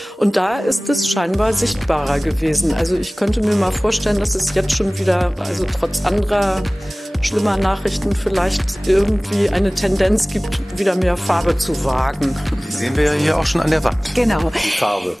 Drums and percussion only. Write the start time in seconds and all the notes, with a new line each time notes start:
0.04 closed hi-hat
0.28 closed hi-hat
1.34 kick, closed hi-hat, crash, shaker
1.49 shaker
1.58 open hi-hat, shaker
1.73 closed hi-hat, shaker
1.82 kick, clap, closed hi-hat, shaker
1.97 shaker
2.07 open hi-hat, shaker
2.21 closed hi-hat, shaker
2.31 kick, closed hi-hat, shaker
2.46 shaker
2.55 open hi-hat, shaker
2.70 closed hi-hat, shaker
2.79 kick, clap, closed hi-hat, shaker
2.94 shaker
3.03 open hi-hat, shaker
3.18 closed hi-hat, shaker
3.27 kick, closed hi-hat, shaker
3.42 open hi-hat, shaker
3.52 open hi-hat, shaker
3.67 closed hi-hat, shaker
3.76 kick, clap, closed hi-hat, shaker
3.91 shaker
4.00 open hi-hat, shaker
4.15 closed hi-hat, shaker
4.24 kick, closed hi-hat, shaker
4.39 shaker
4.48 clap, open hi-hat, shaker
4.63 closed hi-hat, shaker
4.73 kick, clap, closed hi-hat, shaker
4.88 shaker
4.97 open hi-hat, shaker
5.12 closed hi-hat, shaker
5.21 kick, closed hi-hat, shaker
5.36 shaker
5.45 open hi-hat, shaker
5.60 closed hi-hat, shaker
5.69 kick, clap, closed hi-hat, shaker
5.84 shaker
5.94 open hi-hat, shaker
6.08 closed hi-hat, shaker
6.18 kick, closed hi-hat, shaker
6.33 shaker
6.42 open hi-hat, shaker
6.57 closed hi-hat, shaker
6.66 kick, clap, closed hi-hat, shaker
6.81 shaker
6.90 open hi-hat, shaker
7.05 closed hi-hat, shaker
7.15 kick, closed hi-hat, shaker
7.29 open hi-hat, shaker
7.39 open hi-hat, shaker
7.54 closed hi-hat, shaker
7.63 kick, clap, closed hi-hat, shaker
7.78 shaker
7.87 open hi-hat, shaker
8.02 closed hi-hat, shaker
8.11 kick, closed hi-hat, shaker
8.26 shaker
8.36 clap, open hi-hat, shaker
8.51 closed hi-hat, shaker
8.60 kick, clap, closed hi-hat, shaker
8.75 shaker
8.84 open hi-hat, shaker
8.99 closed hi-hat, shaker
9.08 kick, closed hi-hat, shaker
9.23 shaker
9.32 open hi-hat, shaker
9.47 closed hi-hat, shaker
9.57 kick, clap, closed hi-hat, shaker
9.71 shaker
9.81 open hi-hat, shaker
9.96 closed hi-hat, shaker
10.05 kick, closed hi-hat, shaker
10.20 shaker
10.29 open hi-hat, shaker
10.44 closed hi-hat, shaker
10.53 kick, clap, closed hi-hat, shaker
10.68 shaker
10.78 open hi-hat, shaker
10.92 closed hi-hat, shaker
11.02 kick, closed hi-hat, shaker
11.17 open hi-hat, shaker
11.26 open hi-hat, shaker
11.41 closed hi-hat, shaker
11.50 kick, clap, closed hi-hat, shaker
11.65 shaker
11.74 open hi-hat, shaker
11.89 closed hi-hat, shaker
11.98 kick, closed hi-hat, shaker
12.13 shaker
12.23 clap, open hi-hat, shaker
12.37 closed hi-hat, shaker
12.47 kick, clap, closed hi-hat, shaker
12.62 shaker
12.71 open hi-hat, shaker
12.86 closed hi-hat, shaker
12.95 kick, closed hi-hat, shaker
13.10 shaker
13.19 open hi-hat, shaker
13.34 closed hi-hat, shaker
13.43 kick, clap, closed hi-hat, shaker
13.58 shaker
13.68 open hi-hat, shaker
13.82 closed hi-hat, shaker
13.92 kick, closed hi-hat, shaker
14.07 shaker
14.16 open hi-hat, shaker
14.31 closed hi-hat, shaker
14.40 kick, clap, closed hi-hat, shaker
14.55 shaker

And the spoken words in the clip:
Und da ist es scheinbar sichtbarer gewesen. Also ich könnte mir mal vorstellen, dass es jetzt schon wieder, also trotz anderer schlimmer Nachrichten vielleicht irgendwie eine Tendenz gibt, wieder mehr Farbe zu wagen. Die sehen wir ja hier auch schon an der Wand. Genau. Die Farbe.